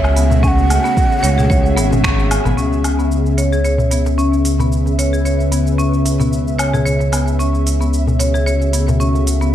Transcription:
0.00 0.79 C#2 medium
0.00 6.85 C#3 medium
0.00 2.58 A3 loud
0.00 9.55 C#4 medium
0.00 3.53 F#4 medium
0.00 9.55 G#4 loud
0.00 0.15 C#5 loud
0.00 0.45 E5 loud
0.00 9.55 E5 medium
0.04 darbuka tek medium
0.04 cabasa soft
0.04 low woodblock medium
0.16 0.25 B3 medium
0.16 open hi-hat medium
0.16 cabasa medium
0.31 darbuka ka medium
0.31 darbuka dum medium
0.31 cabasa soft
0.43 0.83 C#4 medium
0.43 0.49 G#5 loud
0.43 kick loud
0.43 cabasa soft
0.48 2.04 F#5 loud
0.58 darbuka ka medium
0.58 cabasa soft
0.70 open hi-hat medium
0.70 cabasa medium
0.70 low woodblock medium
0.84 0.96 B3 medium
0.84 cabasa soft
0.97 kick loud
0.97 cabasa soft
1.12 cabasa soft
1.23 1.78 C#2 loud
1.23 1.37 C#5 loud
1.23 open hi-hat medium
1.23 cabasa medium
1.38 1.49 G#4 medium
1.38 darbuka dum medium
1.38 cabasa soft
1.50 1.76 C#5 loud
1.50 kick loud
1.50 cabasa soft
1.66 cabasa soft
1.76 2.39 G#1 medium
1.76 1.85 B3 medium
1.76 open hi-hat loud
1.76 darbuka ka medium
1.76 darbuka tek medium
1.76 cabasa medium
1.91 darbuka ka medium
1.91 darbuka dum medium
1.91 cabasa soft
2.04 2.44 C#4 medium
2.04 finger snap medium
2.04 kick loud
2.04 cabasa soft
2.18 darbuka ka soft
2.18 cabasa soft
2.31 open hi-hat medium
2.31 darbuka tek soft
2.31 cabasa medium
2.31 low woodblock medium
2.45 2.54 G#1 loud
2.45 2.57 B3 medium
2.45 darbuka ka medium
2.45 darbuka dum medium
2.45 cabasa soft
2.57 6.84 C#2 medium
2.57 2.97 C#4 medium
2.57 cabasa soft
2.72 darbuka ka soft
2.72 cabasa soft
2.84 open hi-hat medium
2.84 cabasa medium
2.84 low woodblock medium
2.99 3.10 B3 medium
2.99 cabasa soft
3.05 8.59 B4 medium
3.12 cabasa soft
3.26 cabasa soft
3.38 3.52 C#5 medium
3.38 open hi-hat medium
3.38 cabasa medium
3.52 3.63 G#4 medium
3.52 cabasa soft
3.64 3.90 C#5 medium
3.64 cabasa soft
3.78 darbuka dum medium
3.78 cabasa soft
3.91 4.00 B3 medium
3.91 open hi-hat medium
3.91 darbuka ka medium
3.91 cabasa medium
4.06 darbuka tek medium
4.06 cabasa soft
4.18 4.58 C#4 medium
4.18 cabasa soft
4.33 cabasa soft
4.45 open hi-hat medium
4.45 cabasa medium
4.60 4.71 B3 medium
4.60 darbuka ka medium
4.60 darbuka dum medium
4.60 cabasa soft
4.72 cabasa soft
4.86 darbuka ka soft
4.86 cabasa soft
4.99 5.13 C#5 medium
4.99 open hi-hat medium
4.99 cabasa medium
5.13 5.24 G#4 medium
5.13 cabasa soft
5.25 5.51 C#5 medium
5.25 cabasa soft
5.40 cabasa soft
5.52 5.60 B3 medium
5.52 open hi-hat medium
5.52 darbuka tek soft
5.52 cabasa medium
5.67 cabasa soft
5.78 6.19 C#4 medium
5.78 cabasa soft
5.94 cabasa soft
6.05 open hi-hat medium
6.05 darbuka ka medium
6.05 cabasa medium
6.20 6.32 B3 medium
6.20 darbuka ka soft
6.20 darbuka dum medium
6.20 cabasa soft
6.33 cabasa soft
6.48 cabasa soft
6.59 6.73 C#5 medium
6.59 open hi-hat medium
6.59 cabasa medium
6.59 low woodblock medium
6.73 6.85 G#4 medium
6.73 darbuka ka medium
6.73 darbuka tek medium
6.73 darbuka dum medium
6.73 cabasa soft
6.85 9.55 C#2 medium
6.85 9.55 C#3 medium
6.85 7.11 C#5 medium
6.85 cabasa soft
7.00 darbuka ka soft
7.00 cabasa soft
7.07 9.55 F#4 medium
7.12 7.21 B3 medium
7.12 open hi-hat medium
7.12 cabasa medium
7.12 low woodblock soft
7.28 cabasa soft
7.39 7.80 C#4 medium
7.39 cabasa soft
7.55 cabasa soft
7.67 open hi-hat medium
7.67 cabasa medium
7.79 9.55 A3 medium
7.79 7.92 B3 medium
7.79 cabasa soft
7.94 cabasa soft
8.07 darbuka dum medium
8.07 cabasa soft
8.19 8.34 C#5 medium
8.19 open hi-hat medium
8.19 darbuka ka medium
8.19 cabasa medium
8.34 8.45 G#4 medium
8.34 darbuka tek medium
8.34 cabasa soft
8.46 8.72 C#5 medium
8.46 cabasa soft
8.62 cabasa soft
8.73 8.82 B3 medium
8.73 open hi-hat medium
8.73 cabasa medium
8.88 darbuka ka medium
8.88 darbuka dum medium
8.88 cabasa soft
9.00 9.40 C#4 medium
9.00 cabasa soft
9.15 darbuka ka soft
9.15 cabasa soft
9.27 open hi-hat medium
9.27 cabasa medium
9.41 9.53 B3 medium
9.41 cabasa soft

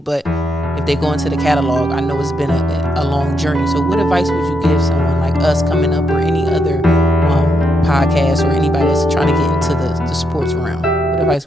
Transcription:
0.25 2.47 E2 soft
0.63 2.51 B2 soft
1.02 3.19 C#4 soft
1.38 2.10 B4 soft
1.76 2.52 G4 soft
2.11 3.54 B4 soft
2.48 4.62 E2 soft
2.84 4.66 B2 soft
3.20 4.66 C#4 soft
3.55 4.27 B4 soft
3.92 4.66 A4 soft
4.28 6.87 B4 soft
4.63 6.83 E2 soft
4.98 6.87 B2 soft
5.34 7.97 D4 soft
5.73 6.46 F#4 soft
6.09 8.37 G4 soft
6.47 6.87 F#4 soft
6.84 9.21 E2 medium
7.22 9.26 D3 soft
7.61 9.26 C4 soft
7.99 8.79 D4 soft
8.38 10.83 G4 soft
8.80 9.25 D4 soft
8.80 9.25 A4 soft
9.22 11.34 E2 soft
9.22 11.34 B4 medium
9.61 11.34 B2 soft
10.00 11.34 B3 soft
10.41 11.21 F#4 soft
10.84 11.34 G4 soft
10.84 11.34 E5 medium
11.22 11.34 F#4 soft

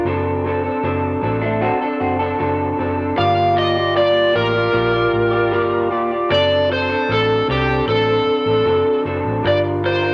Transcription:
0.04 0.67 F#1 loud
0.04 0.43 F#3 medium
0.04 0.44 C4 medium
0.04 0.45 D4 medium
0.04 0.45 A4 medium
0.44 0.64 F#3 medium
0.44 0.64 C4 medium
0.44 0.64 D4 medium
0.44 0.62 A4 medium
0.64 0.83 C4 medium
0.64 0.83 D4 medium
0.64 0.83 A4 medium
0.83 1.15 F#1 medium
0.83 1.20 F#3 medium
0.83 1.22 C4 medium
0.83 1.23 D4 medium
0.83 1.22 A4 medium
1.21 1.69 A1 medium
1.21 1.42 F#3 medium
1.21 1.42 C4 medium
1.21 1.42 D4 medium
1.21 1.40 A4 medium
1.41 1.61 A3 medium
1.41 1.61 C4 soft
1.41 1.61 D4 medium
1.41 1.61 A4 medium
1.61 1.81 F#3 medium
1.61 1.82 C4 medium
1.61 1.81 D4 medium
1.61 1.80 F#4 medium
1.61 1.79 A4 medium
1.80 2.21 C4 soft
1.80 2.20 D4 medium
1.80 2.18 A4 medium
2.00 2.32 F#1 medium
2.00 2.19 C4 medium
2.00 2.19 F#4 medium
2.19 2.38 C4 medium
2.19 2.39 D4 medium
2.19 2.39 A4 medium
2.39 2.71 F#1 medium
2.39 2.77 F#3 medium
2.39 2.77 C4 medium
2.39 2.79 D4 medium
2.39 2.79 A4 loud
2.78 3.10 F#1 medium
2.78 2.98 F#3 medium
2.78 2.98 C4 medium
2.78 2.97 D4 medium
2.78 2.96 A4 medium
2.98 3.16 C4 soft
2.98 3.17 D4 soft
2.98 3.17 A4 soft
3.16 4.32 G1 loud
3.16 3.56 G3 medium
3.16 3.53 A#3 medium
3.16 3.54 F4 medium
3.16 3.55 G4 medium
3.16 3.55 D5 medium
3.16 3.54 F5 medium
3.54 3.75 A#3 medium
3.54 3.76 F4 medium
3.54 3.75 G4 medium
3.54 3.74 D5 medium
3.58 3.97 D#5 medium
3.75 3.95 F4 medium
3.75 3.94 G4 medium
3.75 3.95 D5 medium
3.95 4.35 G3 medium
3.95 4.32 A#3 medium
3.95 4.33 F4 medium
3.95 4.34 G4 medium
3.95 4.34 D5 medium
3.95 4.33 D5 medium
4.33 4.66 A1 medium
4.33 4.54 A#3 medium
4.33 4.54 F4 medium
4.33 4.53 G4 medium
4.33 5.88 A#4 medium
4.33 4.52 D5 medium
4.53 4.72 F4 soft
4.53 4.73 G4 soft
4.53 4.73 D5 soft
4.72 5.06 A#1 medium
4.72 4.93 A#3 medium
4.72 4.93 F4 medium
4.72 4.92 G4 medium
4.72 4.90 D5 medium
4.91 5.32 F4 soft
4.91 5.32 G4 soft
4.91 5.30 D5 soft
5.13 5.52 A1 medium
5.31 5.52 F4 soft
5.31 5.52 G4 medium
5.31 5.52 D5 medium
5.51 5.91 G1 medium
5.51 5.91 G3 medium
5.51 5.88 A#3 medium
5.51 5.89 F4 medium
5.51 5.90 G4 medium
5.51 5.91 D5 loud
5.90 6.23 D#1 medium
5.90 6.10 A#3 medium
5.90 6.11 F4 medium
5.90 6.11 G4 medium
5.90 6.10 D5 medium
6.11 6.31 F4 soft
6.11 6.30 G4 soft
6.11 6.31 D5 soft
6.29 6.93 F#1 medium
6.29 6.69 F#3 medium
6.29 6.69 C4 medium
6.29 6.70 D4 medium
6.29 6.70 A4 medium
6.29 6.68 D5 loud
6.70 6.89 F#3 medium
6.70 6.90 C4 medium
6.70 6.89 D4 medium
6.70 6.88 A4 medium
6.70 7.11 C5 medium
6.89 7.08 C4 soft
6.89 7.09 D4 medium
6.89 7.09 A4 medium
7.09 7.40 A1 medium
7.09 7.47 F#3 medium
7.09 7.48 C4 medium
7.09 7.48 D4 medium
7.09 7.49 A4 medium
7.09 7.51 A4 medium
7.48 7.79 C2 medium
7.48 7.68 F#3 medium
7.48 7.68 C4 medium
7.48 7.68 D4 medium
7.48 7.88 G4 medium
7.48 7.67 A4 medium
7.68 7.86 C4 soft
7.68 7.87 D4 soft
7.68 7.87 A4 medium
7.87 8.18 A1 medium
7.87 8.06 F#3 medium
7.87 8.07 C4 medium
7.87 8.07 D4 medium
7.87 9.01 A4 medium
7.87 8.05 A4 medium
8.07 8.47 C4 soft
8.07 8.47 D4 soft
8.07 8.45 A4 soft
8.27 muted fingered electric bass stroke soft
8.46 8.61 A1 medium
8.46 8.66 C4 soft
8.46 8.66 D4 soft
8.46 8.66 A4 soft
8.65 8.81 F#1 medium
8.65 9.03 F#3 medium
8.65 9.04 C4 medium
8.65 9.05 D4 medium
8.65 9.05 A4 medium
9.04 9.20 F#1 medium
9.04 9.43 F#3 medium
9.04 9.44 C4 medium
9.04 9.43 D4 medium
9.04 9.44 A4 medium
9.25 9.40 A1 medium
9.43 10.13 G1 loud
9.43 9.82 G3 medium
9.43 9.83 D4 medium
9.43 9.83 F4 medium
9.43 9.83 A#4 medium
9.47 9.57 D5 medium
9.83 10.02 G3 medium
9.83 10.03 D4 medium
9.83 10.03 F4 medium
9.83 10.02 A#4 medium
9.83 10.13 C5 medium
10.03 10.13 D4 soft
10.03 10.13 F4 soft
10.03 10.13 A#4 medium

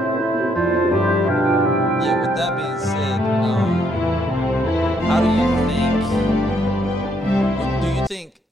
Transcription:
0.00 0.56 A2 soft
0.00 0.21 C4 medium
0.00 1.30 C4 soft
0.00 0.36 E4 soft
0.00 0.19 C5 soft
0.00 0.51 C5 soft
0.00 0.51 E5 soft
0.19 0.55 E4 medium
0.19 1.30 C5 soft
0.37 0.57 E4 soft
0.55 0.93 F2 soft
0.55 0.93 F3 medium
0.55 0.91 F4 medium
0.55 1.31 C5 medium
0.55 0.91 D5 soft
0.73 0.93 D4 soft
0.73 0.93 A4 soft
0.91 1.30 G2 medium
0.91 1.29 G3 medium
0.91 1.30 G4 medium
0.91 1.29 E5 medium
1.09 1.30 E4 soft
1.09 1.46 G4 soft
1.28 1.65 B2 soft
1.28 1.68 B2 soft
1.28 1.67 D4 medium
1.28 1.67 F5 soft
1.28 2.63 G5 soft
1.46 1.68 F4 soft
1.46 2.03 G4 soft
1.66 2.80 C3 soft
1.66 2.60 C3 soft
1.66 2.43 E4 medium
1.66 2.01 E5 soft
1.85 2.98 C4 soft
2.04 2.41 G4 soft
2.04 2.25 A5 soft
2.23 3.35 C5 soft
2.23 2.45 G5 soft
2.43 3.17 G4 soft
2.43 2.64 F5 soft
2.62 3.74 E4 soft
2.62 2.82 E5 soft
2.80 3.16 G2 soft
2.80 3.94 C3 soft
2.80 3.15 G3 medium
2.80 3.16 G3 medium
2.99 4.10 C4 soft
3.19 3.56 A2 soft
3.19 3.56 A3 medium
3.19 3.55 A3 soft
3.19 3.56 A3 medium
3.19 3.55 G4 soft
3.37 4.47 C5 soft
3.55 3.66 G2 soft
3.55 3.65 G3 medium
3.55 3.60 G3 soft
3.55 3.65 G3 medium
3.55 3.66 G3 soft
3.55 3.94 G4 soft
3.65 3.93 F2 soft
3.65 3.73 F3 medium
3.65 3.94 F3 medium
3.65 3.92 F4 soft
3.65 3.93 F4 soft
3.75 4.82 E4 soft
3.92 4.29 E2 soft
3.92 5.03 A2 soft
3.92 4.28 E3 medium
3.92 4.30 E3 medium
3.92 4.29 E4 medium
3.92 4.30 E4 medium
4.12 5.18 C4 soft
4.29 4.66 C2 soft
4.29 4.66 C3 medium
4.29 4.66 C4 medium
4.29 4.65 C4 medium
4.29 4.64 A4 soft
4.48 5.54 C5 soft
4.65 5.01 E2 medium
4.65 5.02 E3 medium
4.65 5.01 E4 medium
4.65 5.02 E4 medium
4.65 5.36 A4 soft
4.83 5.03 E4 soft
5.01 6.07 F1 medium
5.01 6.12 F2 medium
5.01 5.37 A3 medium
5.01 5.19 C4 medium
5.01 5.18 C5 soft
5.01 5.18 F5 medium
5.19 6.12 C4 soft
5.19 5.38 D4 soft
5.19 5.37 A4 soft
5.19 5.37 D5 medium
5.38 5.75 B3 medium
5.38 5.56 C4 soft
5.38 5.73 A4 soft
5.38 5.56 C5 soft
5.38 5.56 F5 soft
5.55 5.74 D4 soft
5.55 5.74 A4 soft
5.55 6.12 C5 soft
5.55 5.74 D5 soft
5.74 6.10 A3 medium
5.74 5.91 C4 soft
5.74 6.12 A4 soft
5.74 5.91 C5 soft
5.74 5.91 F5 soft
5.92 7.02 D4 soft
5.92 6.11 D4 soft
5.92 6.11 A4 soft
5.92 6.11 D5 soft
6.10 7.02 G1 soft
6.10 7.24 G2 soft
6.10 6.48 A3 medium
6.10 6.29 B3 soft
6.10 6.28 B4 soft
6.10 6.29 G5 soft
6.29 7.24 B3 soft
6.29 6.48 D4 soft
6.29 6.49 G4 soft
6.29 6.49 D5 soft
6.47 6.86 G3 medium
6.47 6.67 B3 soft
6.47 6.67 B4 soft
6.47 6.84 D5 soft
6.47 6.67 G5 soft
6.66 6.86 D4 soft
6.66 6.86 G4 soft
6.66 7.24 B4 soft
6.66 6.86 D5 soft
6.85 7.03 B3 soft
6.85 7.03 B4 soft
6.85 7.24 D5 soft
6.85 7.03 G5 soft
7.03 7.24 D4 soft
7.03 7.23 D4 soft
7.03 7.21 G4 soft
7.03 7.23 D5 soft
7.22 8.07 C2 soft
7.22 8.07 C3 soft
7.22 7.57 G3 medium
7.22 7.40 C4 soft
7.22 7.40 G4 soft
7.22 7.40 E5 soft
7.41 8.07 C4 soft
7.41 7.60 E4 soft
7.41 7.59 C5 soft
7.59 7.79 A3 medium
7.59 7.78 C4 soft
7.59 7.78 G4 soft
7.59 7.95 C5 soft
7.59 7.78 E5 soft
7.78 7.97 F3 medium
7.78 8.07 E4 soft
7.78 7.96 E4 soft
7.78 7.97 E4 soft
7.78 7.96 C5 soft
7.96 8.06 G3 medium
7.96 8.07 C4 soft
7.96 8.07 G4 soft
7.96 8.07 C5 soft
7.96 8.07 E5 soft

